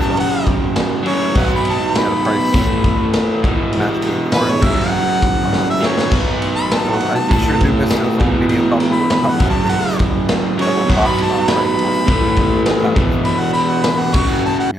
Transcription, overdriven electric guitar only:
0.00 1.03 F#2 loud
0.00 1.04 C#3 loud
0.00 1.02 F#3 loud
1.03 1.33 C#3 medium
1.03 1.32 F#3 loud
1.07 1.34 F#2 medium
1.34 2.52 B2 loud
1.34 2.53 F#3 loud
1.38 2.54 B3 loud
2.53 3.41 A2 medium
2.53 3.42 E3 medium
2.57 3.43 A3 loud
3.43 4.61 E2 medium
3.43 4.62 B2 loud
3.43 4.62 E3 loud
4.61 5.80 F#2 loud
4.61 5.81 C#3 loud
4.61 5.79 F#3 loud
5.81 6.08 C#3 medium
5.81 6.10 F#3 medium
5.85 6.12 F#2 medium
6.08 7.28 B2 loud
6.08 7.29 F#3 loud
6.08 7.30 B3 loud
7.28 8.18 A2 medium
7.28 8.19 E3 loud
7.28 8.19 A3 loud
8.18 9.37 E2 loud
8.18 9.38 B2 loud
8.18 9.39 E3 loud
9.39 10.57 F#2 loud
9.39 10.58 C#3 loud
9.39 10.56 F#3 loud
10.57 10.88 F#2 medium
10.57 10.86 C#3 medium
10.57 10.86 F#3 medium
10.86 12.04 B2 medium
10.86 12.05 F#3 loud
10.91 12.07 B3 loud
12.06 12.94 A2 loud
12.06 12.94 E3 loud
12.06 12.96 A3 loud
12.94 14.12 E2 loud
12.94 14.12 B2 loud
12.94 14.13 E3 loud
14.13 14.71 F#2 loud
14.13 14.71 C#3 loud
14.17 14.71 F#3 loud

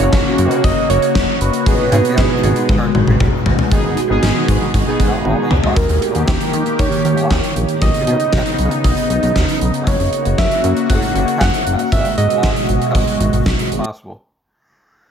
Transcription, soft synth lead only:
0.00 0.66 C#5 loud
0.64 0.91 D#5 loud
0.90 1.41 C#5 loud
1.41 3.42 B4 loud
5.77 6.81 A#4 medium
6.79 7.83 C#5 loud
7.82 8.84 D#5 loud
8.84 9.57 D#5 loud
9.87 10.40 C#5 loud
10.38 10.89 E5 loud
10.90 11.37 F#5 loud
11.41 11.89 F#5 loud
11.92 12.16 E5 loud
12.18 13.68 D#5 loud

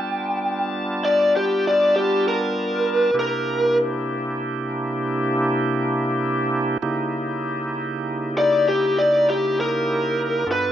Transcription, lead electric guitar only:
0.00 0.68 G5 medium
1.05 1.33 D5 medium
1.37 1.64 G4 medium
1.67 1.95 D5 medium
1.96 2.24 G4 medium
2.28 3.15 A#4 medium
3.19 3.77 A#4 loud
8.38 8.66 D5 medium
8.69 8.96 G4 medium
8.98 9.26 D5 medium
9.30 9.57 G4 medium
9.61 10.47 A#4 medium
10.51 10.71 B4 loud

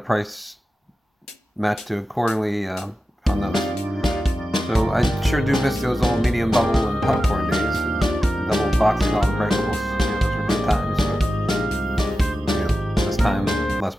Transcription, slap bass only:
3.27 3.50 D#2 loud
3.55 3.76 F2 medium
3.76 4.00 G2 medium
4.04 4.23 D#2 medium
4.26 4.68 F2 loud
4.76 4.99 F#1 medium
5.03 5.22 G1 medium
5.25 5.49 G#1 medium
5.53 5.72 C2 medium
5.75 5.99 A#1 medium
6.03 6.21 G#1 medium
6.24 6.67 F1 loud
6.74 6.98 C#2 medium
7.02 7.21 D2 medium
7.24 7.48 D#2 loud
7.52 7.70 D2 medium
7.74 8.16 D#2 medium
8.23 8.47 F2 loud
8.52 8.70 D2 medium
8.73 9.15 A#1 medium
9.23 9.46 G#1 medium
9.51 9.69 A#1 medium
9.73 10.14 C2 loud
10.21 10.45 G#1 medium
10.50 10.68 A#1 medium
10.71 10.95 F#1 medium
10.99 11.17 G1 medium
11.21 11.44 G#1 loud
11.49 11.67 A#1 medium
11.71 12.13 C2 medium
12.20 12.44 D2 medium
12.48 12.66 D2 medium
12.69 12.93 G#1 medium
12.97 13.16 A1 medium
13.19 13.43 A#1 loud
13.47 13.66 D2 medium
13.69 13.80 C2 loud

